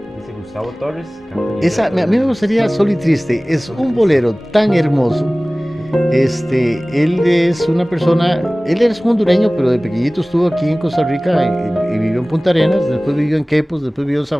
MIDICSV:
0, 0, Header, 1, 4, 480
1, 0, Start_track
1, 0, Tempo, 833333
1, 1492, Time_signature, 4, 2, 24, 8
1, 7661, End_track
2, 0, Start_track
2, 0, Title_t, "Felt piano"
2, 0, Program_c, 0, 0
2, 3417, Note_on_c, 0, 72, 94
2, 4112, Note_off_c, 0, 72, 0
2, 4135, Note_on_c, 0, 70, 78
2, 4351, Note_off_c, 0, 70, 0
2, 4376, Note_on_c, 0, 70, 77
2, 4591, Note_off_c, 0, 70, 0
2, 4614, Note_on_c, 0, 72, 82
2, 4830, Note_off_c, 0, 72, 0
2, 5334, Note_on_c, 0, 72, 82
2, 6030, Note_off_c, 0, 72, 0
2, 6058, Note_on_c, 0, 75, 79
2, 6272, Note_off_c, 0, 75, 0
2, 6294, Note_on_c, 0, 77, 84
2, 6510, Note_off_c, 0, 77, 0
2, 6534, Note_on_c, 0, 77, 82
2, 6773, Note_off_c, 0, 77, 0
2, 6773, Note_on_c, 0, 75, 83
2, 6989, Note_off_c, 0, 75, 0
2, 7254, Note_on_c, 0, 72, 95
2, 7661, Note_off_c, 0, 72, 0
2, 7661, End_track
3, 0, Start_track
3, 0, Title_t, "Reed electric piano"
3, 0, Program_c, 1, 4
3, 0, Control_c, 1, 64, 127
3, 0, Note_on_c, 1, 56, 65
3, 0, Note_on_c, 1, 63, 69
3, 0, Note_on_c, 1, 66, 63
3, 0, Note_on_c, 1, 70, 64
3, 0, Note_on_c, 1, 72, 81
3, 348, Note_off_c, 1, 56, 0
3, 351, Note_off_c, 1, 63, 0
3, 352, Note_off_c, 1, 66, 0
3, 354, Note_off_c, 1, 70, 0
3, 357, Note_off_c, 1, 72, 0
3, 776, Note_on_c, 1, 56, 72
3, 780, Note_on_c, 1, 63, 64
3, 785, Note_on_c, 1, 66, 58
3, 790, Note_on_c, 1, 70, 63
3, 795, Note_on_c, 1, 72, 87
3, 1372, Note_off_c, 1, 56, 0
3, 1374, Note_off_c, 1, 63, 0
3, 1376, Note_off_c, 1, 66, 0
3, 1379, Note_off_c, 1, 70, 0
3, 1381, Note_off_c, 1, 72, 0
3, 1489, Note_on_c, 1, 49, 68
3, 1493, Note_on_c, 1, 61, 67
3, 1496, Note_on_c, 1, 63, 49
3, 1501, Control_c, 1, 64, 0
3, 1501, Note_on_c, 1, 70, 62
3, 1505, Note_on_c, 1, 75, 78
3, 1532, Note_on_c, 1, 65, 58
3, 1539, Note_off_c, 1, 63, 0
3, 1600, Control_c, 1, 64, 127
3, 2272, Note_off_c, 1, 49, 0
3, 2274, Note_off_c, 1, 61, 0
3, 2278, Note_off_c, 1, 70, 0
3, 2280, Note_off_c, 1, 75, 0
3, 2294, Note_off_c, 1, 65, 0
3, 2689, Note_on_c, 1, 49, 69
3, 2692, Note_on_c, 1, 61, 57
3, 2699, Note_on_c, 1, 65, 65
3, 2701, Note_on_c, 1, 70, 61
3, 2706, Note_on_c, 1, 77, 81
3, 2925, Note_off_c, 1, 61, 0
3, 2927, Note_on_c, 1, 51, 74
3, 2930, Note_off_c, 1, 49, 0
3, 2931, Note_off_c, 1, 65, 0
3, 2932, Note_on_c, 1, 61, 68
3, 2937, Note_off_c, 1, 70, 0
3, 2938, Note_on_c, 1, 65, 64
3, 2939, Note_off_c, 1, 77, 0
3, 2940, Control_c, 1, 64, 0
3, 2941, Note_on_c, 1, 66, 65
3, 2945, Note_on_c, 1, 75, 80
3, 3057, Control_c, 1, 64, 127
3, 3333, Note_off_c, 1, 51, 0
3, 3336, Note_off_c, 1, 61, 0
3, 3339, Note_off_c, 1, 65, 0
3, 3341, Note_off_c, 1, 66, 0
3, 3342, Note_off_c, 1, 75, 0
3, 3412, Note_on_c, 1, 51, 67
3, 3415, Note_on_c, 1, 58, 66
3, 3419, Note_on_c, 1, 65, 65
3, 3420, Control_c, 1, 64, 0
3, 3425, Note_on_c, 1, 66, 67
3, 3430, Note_on_c, 1, 72, 74
3, 3505, Control_c, 1, 64, 127
3, 4194, Note_off_c, 1, 51, 0
3, 4195, Note_off_c, 1, 58, 0
3, 4197, Note_off_c, 1, 65, 0
3, 4200, Note_off_c, 1, 66, 0
3, 4203, Note_off_c, 1, 72, 0
3, 4609, Note_on_c, 1, 51, 68
3, 4615, Note_on_c, 1, 58, 65
3, 4617, Note_on_c, 1, 65, 68
3, 4622, Note_on_c, 1, 66, 65
3, 4628, Note_on_c, 1, 72, 81
3, 4847, Note_on_c, 1, 54, 78
3, 4851, Note_off_c, 1, 51, 0
3, 4852, Note_on_c, 1, 61, 65
3, 4854, Note_off_c, 1, 58, 0
3, 4855, Note_off_c, 1, 65, 0
3, 4855, Note_on_c, 1, 68, 63
3, 4857, Note_off_c, 1, 66, 0
3, 4860, Note_off_c, 1, 72, 0
3, 4860, Control_c, 1, 64, 0
3, 4860, Note_on_c, 1, 69, 67
3, 4865, Note_on_c, 1, 76, 83
3, 4969, Control_c, 1, 64, 127
3, 5253, Note_off_c, 1, 54, 0
3, 5256, Note_off_c, 1, 61, 0
3, 5257, Note_off_c, 1, 68, 0
3, 5260, Note_off_c, 1, 69, 0
3, 5262, Note_off_c, 1, 76, 0
3, 5330, Note_on_c, 1, 53, 75
3, 5336, Note_on_c, 1, 65, 63
3, 5337, Note_on_c, 1, 68, 66
3, 5340, Control_c, 1, 64, 0
3, 5343, Note_on_c, 1, 72, 63
3, 5349, Note_on_c, 1, 75, 74
3, 5434, Control_c, 1, 64, 127
3, 6113, Note_off_c, 1, 53, 0
3, 6116, Note_off_c, 1, 65, 0
3, 6117, Note_off_c, 1, 68, 0
3, 6119, Note_off_c, 1, 72, 0
3, 6122, Note_off_c, 1, 75, 0
3, 6526, Note_on_c, 1, 53, 71
3, 6530, Note_on_c, 1, 65, 67
3, 6535, Note_on_c, 1, 68, 61
3, 6540, Note_on_c, 1, 72, 67
3, 6543, Note_on_c, 1, 75, 83
3, 7127, Note_off_c, 1, 53, 0
3, 7129, Note_off_c, 1, 65, 0
3, 7131, Note_off_c, 1, 68, 0
3, 7134, Note_off_c, 1, 72, 0
3, 7135, Note_off_c, 1, 75, 0
3, 7256, Note_on_c, 1, 56, 69
3, 7259, Control_c, 1, 64, 0
3, 7261, Note_on_c, 1, 63, 65
3, 7264, Note_on_c, 1, 66, 66
3, 7269, Note_on_c, 1, 70, 64
3, 7273, Note_on_c, 1, 72, 89
3, 7359, Control_c, 1, 64, 127
3, 7661, Note_off_c, 1, 56, 0
3, 7661, Note_off_c, 1, 63, 0
3, 7661, Note_off_c, 1, 66, 0
3, 7661, Note_off_c, 1, 70, 0
3, 7661, Note_off_c, 1, 72, 0
3, 7661, End_track
4, 0, Start_track
4, 0, Title_t, "String machine"
4, 0, Program_c, 2, 50
4, 0, Note_on_c, 2, 54, 73
4, 0, Note_on_c, 2, 60, 72
4, 0, Note_on_c, 2, 68, 79
4, 1471, Note_off_c, 2, 54, 0
4, 1471, Note_off_c, 2, 60, 0
4, 1471, Note_off_c, 2, 68, 0
4, 1492, Note_on_c, 2, 53, 76
4, 1492, Note_on_c, 2, 70, 84
4, 1493, Note_on_c, 2, 61, 64
4, 1493, Note_on_c, 2, 63, 72
4, 2917, Note_off_c, 2, 53, 0
4, 2918, Note_off_c, 2, 61, 0
4, 2918, Note_off_c, 2, 70, 0
4, 2932, Note_on_c, 2, 54, 72
4, 2935, Note_on_c, 2, 73, 82
4, 3393, Note_off_c, 2, 63, 0
4, 3406, Note_off_c, 2, 54, 0
4, 3409, Note_off_c, 2, 73, 0
4, 3412, Note_on_c, 2, 72, 86
4, 3413, Note_on_c, 2, 54, 79
4, 3413, Note_on_c, 2, 77, 69
4, 3415, Note_on_c, 2, 63, 70
4, 4838, Note_off_c, 2, 72, 0
4, 4838, Note_off_c, 2, 77, 0
4, 4839, Note_off_c, 2, 63, 0
4, 4848, Note_on_c, 2, 57, 77
4, 4849, Note_on_c, 2, 64, 68
4, 5313, Note_off_c, 2, 54, 0
4, 5325, Note_off_c, 2, 57, 0
4, 5326, Note_off_c, 2, 64, 0
4, 5335, Note_on_c, 2, 63, 67
4, 5335, Note_on_c, 2, 68, 84
4, 5337, Note_on_c, 2, 53, 77
4, 7234, Note_off_c, 2, 63, 0
4, 7235, Note_off_c, 2, 53, 0
4, 7252, Note_on_c, 2, 54, 77
4, 7253, Note_on_c, 2, 60, 72
4, 7661, Note_off_c, 2, 54, 0
4, 7661, Note_off_c, 2, 60, 0
4, 7661, Note_off_c, 2, 68, 0
4, 7661, End_track
0, 0, End_of_file